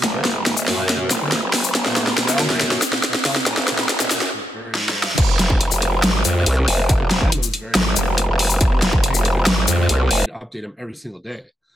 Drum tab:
CC |------------------------------------------------|------------------------------------------------|------------------------------------------------|x-----------------------------------------------|
HH |x-----x-----x-----o-----x-----x-----x-----o-----|x-----x-----x-----x-----x-----x-----x-----o-----|x-----x-----x-----o-----------------------------|x-----x-----x-----x-----x-----x-----x-----o-----|
SH |---------------x--------------x--------------x--|---------------x--------------x-----------------|---------------x--x-----------------------------|---------------x--------------x-----------------|
SD |o-----o-----o-----o-----o-----o-----o-----o-----|o--o--o--o--o--o--o--o--o--o--o--o--o--o--o--o--|o--o--o--o--o--o--o--o--------------o---o---o---|------o-----------------o-----------------------|
BD |------------------------------------------------|------------------------------------------------|------------------------------------------------|o--------o--------------------------------------|

CC |------------------------------------------------|------------------------------------------------|
HH |x-----x-----x-----x-----x-----x-----x-----o-----|x-----x-----x-----x-----x-----x-----x-----o-----|
SH |---------------x--------------x--------------x--|---------------x--------------x-----------------|
SD |------o-----------------o-----------------------|------o-----------------o-----------------------|
BD |o--------o--------------------------------------|o--------o--------------------------------------|